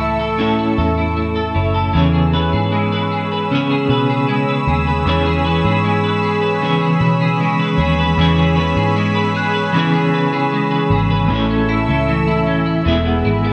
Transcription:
Already playing: C#2 A2 E3 A3 E4 A4 C#5 E5 C#6 E6 A6
0.00 E4
0.19 A4
0.38 A2 A3 C#4 E4 A4 C#5
0.59 E4
0.78 E2 A4
0.98 E4
1.17 A3
1.36 A4
1.55 F#1 E4 A4 C#5
1.60 E4
1.75 A4
1.93 E2 C#3 E3 B3 C#4 G#4 C#5 B5
2.13 G#4
2.33 B3 G#4 B4 C#5
2.38 C#4
2.53 G#2 G#4
2.72 G#3
2.92 B4
3.11 G#4
3.32 B4
3.50 C#3 B3 C#4
3.54 G#4 C#5
3.71 G#4
3.89 B2 B4
4.10 G#4
4.28 G#3
4.49 B4
4.67 D#2 G#4
4.87 B4
5.05 E2 C#3 E3 B3 C#4 G#4 C#5
5.26 G#4
5.44 B3 G#4 B4 C#5
5.49 C#4
5.64 G#2 G#4
5.84 G#3
6.04 B4
6.23 G#4
6.42 B4
6.62 C#3 E3 B3 C#4 G#4 C#5
6.81 G#4
7.01 B2 B4
7.21 G#4
7.40 G#3
7.59 B4
7.78 D#2 B3 G#4 C#5
7.83 C#4
7.99 B4
8.17 E2 C#3 E3 B3 C#4 G#4 C#5
8.38 G#4
8.56 B3 G#4 B4 C#5
8.61 C#4
8.76 G#2 G#4
8.96 G#3
9.15 B4
9.35 G#4 F#6
9.54 B4
9.72 C#3 E3 C#4
9.76 B3 G#4 C#5
9.94 G#4
10.13 B2 B4
10.33 G#4
10.52 G#3
10.71 B4
10.90 G#1 G#4
11.11 B4
11.28 A1 A2 A3 C#4 A4 E5 C#6 E6
11.32 E4 A4 C#5
11.50 C#4
11.69 E4 B6
11.89 C#2 C#4
12.08 E3
12.27 E4
12.47 C#4
12.66 E4
12.85 E1 E3 G#3 B3 E4 G#4 E5 B5 E6
13.05 B3
13.25 G#1 E4
13.44 B3

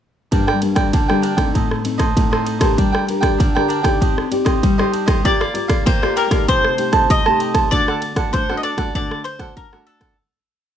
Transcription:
0.31 G2 G3 A#3 D4 A#4 D5 G5, kick, ride
0.47 A#4 D5 G5, cross-stick
0.61 G3 A#3 D4, muted cavaquinho stroke, ride
0.75 A#4 D5 G5, kick, cross-stick, ride
0.92 D3 D4 A#4 D5 G5, kick, ride
1.08 G3 A#3 D4 A#4 D5 G5, cross-stick
1.22 D4 A#4 D5 G5, ride
1.37 A3 C4 D#4 A#4 D5 G5, kick, cross-stick, ride
1.54 A2 D#4 A4 C5 D#5, kick, ride
1.71 cross-stick
1.84 A3 C4 D#4, muted cavaquinho stroke, ride
1.98 A4 C5 D#5, kick, cross-stick, ride
2.16 A2 A3 C4 D#4, kick, ride
2.31 A4 C5 D#5, cross-stick
2.45 D#4 A4 C5 D#5, ride
2.59 D4 G4 A4 A#4 C5 D#5, kick, cross-stick, ride
2.77 G3 D4 A#4 D5 G5, kick, ride
2.92 A#4 D5 G5, cross-stick
3.06 D4 G4 A#4, muted cavaquinho stroke, ride
3.21 A#4 D5 G5, kick, cross-stick, ride
3.38 D3 D4 A#4 D5 G5, kick, ride
3.55 D4 G4 A#4 D5 G5, cross-stick
3.68 D4 A#4 D5 G5, ride
3.83 D#4 G4 A#4 D5 G5, kick, cross-stick, ride
4.01 C4 D4 G4 C5 D#5, kick, ride
4.18 cross-stick
4.31 D#4 G4 D5, muted cavaquinho stroke, ride
4.45 G4 C5 D#5, kick, cross-stick, ride
4.63 G3, kick, ride
4.78 D#4 G4 C5 D5 D#5, cross-stick
4.92 D4 G4 C5 D#5, ride
5.06 G4 C5 D#5, kick, cross-stick, ride
5.24 A#3 F4 G4 A#4 D5 F5, kick, ride
5.40 A#4 D5 F5, cross-stick
5.54 F4 G4 D5, muted cavaquinho stroke, ride
5.68 A#4 D5 F5, kick, cross-stick, ride
5.85 A#3 G4 A#4 C5 D5 F5, kick, ride
6.02 F4 G4 A#4 D5 F5, cross-stick
6.16 G4 A#4 D5 F5, ride
6.30 A3 D#4 G4 A#4 D5 F5, kick, cross-stick, ride
6.48 C3 G4 C5 D#5 A5, kick, ride
6.64 cross-stick
6.78 A3 D#4 G4, muted cavaquinho stroke, ride
6.92 C5 D#5 A5, kick, cross-stick, ride
7.10 C3 D#5, kick, ride
7.26 A3 D#4 G4 C5 D#5 A5, cross-stick
7.39 G4 C5 D#5 A5, ride
7.54 C5 D#5 A5, kick, cross-stick, ride
7.71 D3 A3 D4 F#4 A4 D5 F#5, kick, ride
7.88 A4 D5 F#5, cross-stick
8.02 muted cavaquinho stroke, ride
8.16 A3 D4 F#4 A4 D5 F#5, kick, cross-stick, ride
8.33 A3 D4 A4 C5 D5 F#5, kick, ride
8.49 A3 D4 F#4 A4 D5 F#5, cross-stick
8.57 D#5
8.63 D4 A4 D5 F#5, ride
8.78 A3 D4 F#4 A4 D5 F#5, kick, cross-stick, ride
8.95 D3 A3 D4 F#4 A4 D5 F#5, kick, ride
9.11 cross-stick
9.24 C5, ride
9.39 A3 D4 F#4 A4 D5 F#5, kick, cross-stick, ride
9.57 A#4, kick, ride
9.72 A3 D4 F#4 A4 D5 F#5, cross-stick
9.86 D4 A4 D5 F#5, ride
10.01 A4 D5 F#5, kick, cross-stick, ride

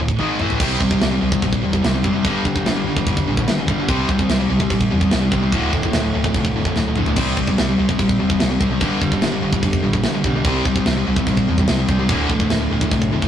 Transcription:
0.00 D1 D2 A2
0.08 kick
0.19 G#1 G#2 D#3 G#3, high tom
0.39 A1 A2 E3 A3, mid tom
0.50 floor tom
0.60 C2 C3 G3 C4, kick, crash
0.80 C2 C3 G3, kick
0.91 C3 G3, kick
1.01 C2 C3 G3, snare, crash
1.12 C3 G3
1.21 C2 C3 G3
1.32 C3 G3, kick
1.42 A#1 C3 G3, kick, crash
1.53 kick
1.63 E1 C3 G3
1.73 C3 G3, kick
1.83 C2 C3 G3, snare, crash
1.94 C3 G3
2.04 F#1 C3 G3 C4, kick
2.16 C3 G3
2.25 G1 G2 D3 G3, kick, crash
2.45 G1 G2 D3, kick
2.56 G2 D3, kick
2.66 G1 G2 D3, snare, crash
2.77 G2 D3
2.86 G1 G2 D3
2.97 G2 D3, kick
3.07 F1 G2 D3, kick, crash
3.17 kick
3.27 A#1 G2 D3
3.37 G2 D3, kick
3.48 G1 G2 D3, snare, crash
3.59 G2 D3
3.67 G1 G2 D3 G3, kick
3.80 G2 D3
3.88 C2 C3 G3 C4, kick, crash
4.09 C2 C3 G3, kick
4.19 C3 G3, kick
4.29 C2 C3 G3, snare, crash
4.40 C3 G3
4.50 C2 C3 G3
4.60 C3 G3, kick
4.70 A#1 C3 G3, kick, crash
4.81 kick
4.91 E2 C3 G3
5.01 C3 G3, kick
5.11 C2 C3 G3, snare, crash
5.22 C3 G3
5.31 C2 C3 G3 C4, kick
5.43 C3 G3
5.52 D1 D2 A2 D3, kick, crash
5.73 D1 D2 A2, kick
5.83 D2 A2, kick
5.93 D1 D2 A2, snare, crash
6.04 D2 A2
6.14 D1 D2 A2
6.24 D2 A2, kick
6.34 C2 D2 A2, kick, crash
6.45 kick
6.56 F1 D2 A2
6.65 D2 A2, kick
6.76 D1 D2 A2, snare
6.87 D2 A2
6.96 D1 D2 A2 D3, mid tom
7.06 D2 A2, floor tom
7.16 C2 C3 G3 C4, kick, crash
7.37 C2 C3 G3, kick
7.47 C3 G3, kick
7.58 C2 C3 G3, snare, crash
7.68 C3 G3
7.78 C2 C3 G3
7.89 C3 G3, kick
7.98 A#1 C3 G3, kick, crash
8.09 kick
8.19 E1 C3 G3
8.29 C3 G3, kick
8.40 C2 C3 G3, snare, crash
8.50 C3 G3
8.60 C2 C3 G3 C4, kick
8.70 C3 G3
8.80 G1 G2 D3 G3, kick, crash
9.02 G1 G2 D3, kick
9.12 G2 D3, kick
9.22 G1 G2 D3, snare, crash
9.33 G2 D3
9.42 G1 G2 D3
9.52 G2 D3, kick
9.62 F1 G2 D3, kick, crash
9.73 kick
9.83 A#1 G2 D3
9.93 G2 D3, kick
10.03 G1 G2 D3, snare, crash
10.14 G2 D3
10.24 B1 G2 D3 G3, kick
10.35 G2 D3
10.44 C2 C3 G3 C4, kick, crash
10.65 C2 C3 G3, kick
10.76 C3 G3, kick
10.86 C2 C3 G3, snare, crash
10.97 C3 G3
11.07 C2 C3 G3
11.16 C3 G3, kick
11.27 A#1 C3 G3, kick, crash
11.37 kick
11.48 E2 C3 G3
11.58 C3 G3, kick
11.67 C2 C3 G3, snare, crash
11.79 C3 G3
11.88 C2 C3 G3 C4, kick
11.99 C3 G3
12.09 D1 D2 A2 D3, kick, crash
12.30 D1 D2 A2, kick
12.40 D2 A2, kick
12.50 D1 D2 A2, snare, crash
12.60 D2 A2
12.71 D1 D2 A2
12.81 D2 A2, kick
12.91 C2 D2 A2, kick, crash
13.02 kick
13.12 F1 D2 A2
13.22 D2 A2, kick

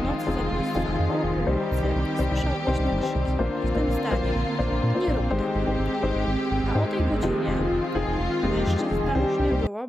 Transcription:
Already playing: D#3 F3 G#3 C4 D#4 F4 G#4
0.03 F1
0.26 F1 F3 C4 D#4 G#4
0.39 F1
0.51 F1
0.75 F1 F3 C4 D#4 G#4
0.87 F1
0.99 F2
1.11 F3 C4 D#4 G#4
1.23 F1
1.35 F1
1.47 C2 G3 C4 D#4 G4 C5
1.71 C2
1.83 C2 G3 C4 D#4 C5
1.95 C2
2.19 C2 G3 C4 D#4 C5
2.31 C2
2.43 C2
2.67 C2 G3 C4 D#4 C5
2.79 C2
2.91 G1
3.03 G3 C4 D#4 C5
3.15 C2
3.27 C2
3.39 A#1 D3 A#3 D4 F4 C5
3.63 A#1
3.75 A#1 A#3 D4 F4 C5
3.87 A#1
4.11 A#1 A#3 D4 F4 C5
4.23 A#1
4.35 A#1
4.59 A#1 A#3 D4 F4 C5
4.71 A#1
4.83 A#2
4.95 A#3 D4 F4 C5
5.07 A#1
5.19 A#1
5.31 G#1 D#3 G#3 D#4 G4 C5
5.55 G#1
5.67 G#1 G#3 D#4 G4 C5
5.79 G#1
6.03 G#1 G#3 D#4 G4 C5
6.15 G#1
6.27 G#1
6.51 G#1
6.63 G#1
6.75 G#2 G#3 D#4 G4 C5
6.99 D#2
7.11 G#1
7.23 F1 F3 G#3 C4 D#4 F4 G4
7.47 F1
7.59 F1 F3 C4 D#4 F4 G#4
7.71 F1
7.95 F1 F3 C4 D#4 G#4
8.07 F1 G#4
8.19 F1 F4
8.43 F1 F3 G#3 C4 D#4 G4
8.55 F1
8.66 F2
8.79 F3 C4 D#4 G#4
8.91 F1 G#4
9.03 F1
9.15 C2 G3 C4 D#4 G4 C5
9.39 C2
9.51 C2 G3 C4 D#4 C5
9.63 C2 G4

